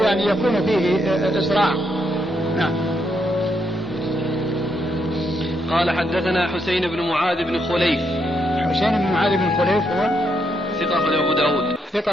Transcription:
0.00 0.56 F#2 medium
0.00 0.25 F#3 medium
0.00 0.23 B3 soft
0.00 0.24 A4 soft
0.00 0.25 B4 soft
0.25 1.82 D#3 medium
0.25 1.03 B3 soft
0.25 1.03 A4 soft
0.25 1.03 B4 soft
0.65 1.36 F#2 medium
1.04 1.83 B3 soft
1.04 1.84 A4 soft
1.04 1.84 B4 soft
1.46 2.17 F#2 medium
1.85 2.27 D#3 medium
1.85 2.24 B3 soft
1.85 2.24 A4 soft
1.85 2.24 B4 soft
2.25 3.00 G#1 medium
2.25 3.03 E3 medium
2.25 3.00 B3 medium
2.25 3.00 G#4 medium
2.25 3.07 B4 medium
3.03 3.84 A1 medium
3.03 3.56 F#3 medium
3.03 3.84 A3 medium
3.03 3.85 F#4 soft
3.03 3.71 C#5 soft
3.85 4.73 B1 soft
3.85 4.67 D#3 medium
3.85 4.69 A3 soft
3.85 4.70 F#4 soft
3.85 4.70 B4 medium
4.70 7.03 E2 soft
4.70 5.61 D#3 medium
4.70 5.42 G#3 soft
4.70 5.60 G#4 soft
4.70 5.58 B4 soft
5.59 6.92 E3 soft
5.59 6.99 G#3 soft
5.59 7.00 G#4 soft
5.59 6.90 B4 soft
6.93 7.38 D#5 medium
7.34 9.04 E2 medium
7.34 8.23 G#3 soft
7.34 7.75 B3 soft
7.34 8.17 B4 soft
7.34 8.22 E5 medium
7.78 9.03 C#4 soft
8.21 8.63 F#3 soft
8.21 9.02 G#4 soft
8.21 9.05 F#5 medium
8.62 9.85 E3 soft
9.02 9.84 G#1 soft
9.02 9.42 B3 medium
9.02 9.84 G#4 soft
9.02 9.84 G#5 medium
9.43 9.84 B3 medium
9.84 11.76 F#1 medium
9.84 10.69 A3 medium
9.84 11.47 C#4 medium
9.84 10.67 A4 soft
9.84 10.28 F#5 medium
10.26 11.76 D#5 medium
10.67 11.08 G#3 medium
10.67 11.76 B4 medium
11.07 11.48 F#3 medium
11.46 11.76 B3 medium

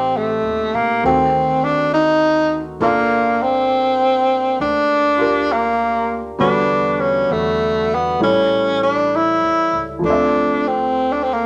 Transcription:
0.00 0.40 A1 medium
0.00 0.18 C4 medium
0.00 1.01 C4 soft
0.00 1.03 D#4 soft
0.00 1.05 G4 soft
0.00 1.03 A4 soft
0.17 0.76 A3 medium
0.43 0.71 D#2 soft
0.74 1.01 A2 medium
0.74 1.04 A#3 medium
1.03 2.77 D2 medium
1.03 2.82 D#3 soft
1.03 2.81 C4 soft
1.03 1.66 C4 medium
1.03 2.82 F#4 soft
1.03 2.80 A4 soft
1.64 1.93 D4 medium
1.94 2.63 D#4 medium
2.80 4.56 G1 medium
2.80 6.39 A#3 soft
2.80 3.44 A#3 medium
2.80 6.40 D4 soft
2.80 5.16 F4 soft
2.80 6.40 A4 medium
3.42 4.60 C4 medium
4.60 6.35 D2 medium
4.60 5.54 D4 medium
5.17 6.38 F4 soft
5.17 6.39 G4 soft
5.17 6.40 A#4 soft
5.52 6.26 A#3 medium
6.38 7.25 E2 medium
6.38 8.21 D3 soft
6.38 8.18 G3 soft
6.38 8.20 B3 soft
6.38 7.02 D4 medium
6.38 8.21 F#4 medium
7.00 7.33 C#4 medium
7.29 8.16 E2 medium
7.29 7.96 A3 medium
7.94 8.23 B3 medium
8.19 9.38 A1 medium
8.19 10.03 G3 soft
8.19 10.01 A3 soft
8.19 10.04 E4 soft
8.19 10.04 C#5 soft
8.23 8.79 C#4 medium
8.83 9.17 D4 medium
9.16 9.90 E4 medium
9.42 9.71 E2 soft
9.73 10.01 C#2 soft
9.99 11.46 F3 soft
9.99 11.46 A3 soft
10.03 11.46 D2 medium
10.03 11.46 C4 soft
10.03 10.69 D4 medium
10.10 11.46 E5 soft
10.68 11.14 C4 medium
11.12 11.25 D4 medium
11.23 11.35 C4 medium
11.33 11.46 A#3 medium

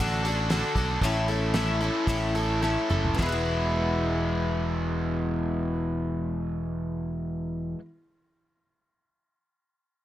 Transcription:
0.00 0.62 A1 medium
0.00 0.25 D3 medium
0.00 0.24 D4 medium
0.00 0.24 F#4 medium
0.00 0.23 A4 medium
0.00 open hi-hat medium
0.24 0.48 D3 medium
0.24 0.49 D4 medium
0.24 0.50 F#4 medium
0.24 0.50 A4 medium
0.24 open hi-hat soft
0.50 0.99 D3 medium
0.50 0.75 D4 medium
0.50 0.75 F#4 medium
0.50 0.74 A4 medium
0.50 snare medium
0.50 open hi-hat medium
0.75 0.97 B1 medium
0.75 1.00 D4 soft
0.75 1.00 F#4 medium
0.75 0.99 A4 medium
0.75 kick medium
0.75 open hi-hat soft
1.01 1.89 A1 medium
1.01 1.53 A2 medium
1.01 1.52 A3 medium
1.01 1.28 C#4 medium
1.01 1.28 E4 medium
1.01 1.26 A4 loud
1.01 kick medium
1.01 open hi-hat medium
1.27 1.53 C#4 soft
1.27 1.54 E4 medium
1.27 1.54 A4 medium
1.27 open hi-hat soft
1.53 1.81 A3 medium
1.53 1.81 C#4 medium
1.53 1.80 E4 medium
1.53 1.80 A4 medium
1.53 snare medium
1.53 open hi-hat medium
1.81 2.36 A2 medium
1.81 2.06 A3 medium
1.81 2.06 C#4 medium
1.81 2.07 E4 medium
1.81 2.07 A4 medium
1.81 open hi-hat soft
2.07 2.76 A1 medium
2.07 2.35 A2 medium
2.07 2.35 A3 medium
2.07 2.35 C#4 medium
2.07 2.34 E4 medium
2.07 2.34 A4 medium
2.07 kick medium
2.07 open hi-hat medium
2.35 2.91 A2 medium
2.35 2.61 A3 medium
2.35 2.61 C#4 medium
2.35 2.62 E4 medium
2.35 2.62 A4 medium
2.35 open hi-hat soft
2.62 3.17 A3 medium
2.62 2.90 C#4 medium
2.62 2.90 E4 medium
2.62 2.89 A4 medium
2.62 snare soft
2.90 3.14 F#1 medium
2.90 3.18 C#4 soft
2.90 3.17 E4 soft
2.90 3.17 A4 medium
2.90 mid tom medium
3.05 floor tom medium
3.18 7.74 E1 medium
3.18 7.77 E2 medium
3.18 7.78 B2 medium
3.18 7.79 E3 medium
3.18 7.80 G#3 medium
3.18 7.80 B3 medium
3.18 kick medium
3.18 snare medium
3.18 ride bell medium
3.22 7.85 B3 medium
3.22 7.81 E4 medium
3.29 7.91 E4 medium
3.29 7.88 F#4 medium

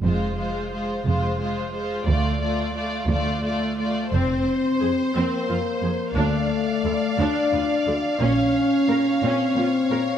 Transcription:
0.03 0.92 F1 soft
0.03 0.92 F2 soft
0.03 0.36 G#3 soft
0.03 0.36 F4 soft
0.03 0.36 C5 soft
0.37 0.71 G#3 soft
0.37 0.71 F4 soft
0.37 0.70 C5 soft
0.71 1.05 G#3 soft
0.71 1.04 F4 soft
0.71 1.05 C5 soft
1.05 1.93 F1 soft
1.05 1.94 F2 soft
1.05 1.38 G#3 soft
1.05 1.39 F4 soft
1.05 1.38 C5 soft
1.39 1.72 G#3 soft
1.39 1.73 F4 soft
1.39 1.72 C5 soft
1.73 2.07 G#3 soft
1.73 2.07 F4 soft
1.73 2.06 C5 soft
2.06 2.94 D2 medium
2.06 2.95 D2 soft
2.06 2.40 A3 soft
2.06 2.41 F4 soft
2.06 2.40 D5 soft
2.41 2.74 A3 soft
2.41 2.75 F4 soft
2.41 2.74 D5 soft
2.75 3.08 A3 soft
2.75 3.09 F4 soft
2.75 3.08 D5 soft
3.08 3.98 D2 medium
3.08 3.43 A3 soft
3.08 3.43 F4 soft
3.08 3.43 D5 soft
3.44 3.78 A3 soft
3.44 3.77 F4 soft
3.44 3.78 D5 soft
3.79 4.12 A3 soft
3.79 4.12 F4 soft
3.79 4.12 D5 soft
4.11 4.43 F1 soft
4.11 4.21 F2 soft
4.11 4.44 C4 soft
4.11 5.11 C4 medium
4.11 6.12 C5 soft
4.81 4.89 F2 soft
4.81 4.89 G#4 soft
5.14 5.23 F2 soft
5.14 6.14 A#3 soft
5.14 5.46 C4 soft
5.49 5.57 F2 soft
5.49 5.57 F4 soft
5.82 5.90 F2 soft
5.82 5.90 G#4 soft
6.15 6.47 D2 soft
6.15 6.23 D2 soft
6.15 7.20 A3 soft
6.15 6.47 D4 soft
6.15 8.21 D5 soft
6.15 10.17 F5 soft
6.84 6.93 D2 soft
6.84 6.92 A4 soft
7.19 7.27 D2 soft
7.19 8.19 D4 soft
7.19 7.51 D4 soft
7.53 7.61 D2 soft
7.53 7.61 F4 soft
7.87 7.95 D2 soft
7.87 7.95 A4 soft
8.20 8.52 A#1 soft
8.20 8.28 A#2 soft
8.20 8.52 C#4 soft
8.20 9.20 C#4 medium
8.20 10.17 C#5 soft
8.88 8.96 A#2 soft
8.88 8.97 A#4 soft
9.22 9.30 A#2 soft
9.22 10.17 C4 medium
9.22 9.55 C#4 soft
9.56 9.64 A#2 soft
9.56 9.65 F4 soft
9.90 9.98 A#2 soft
9.90 9.99 A#4 soft

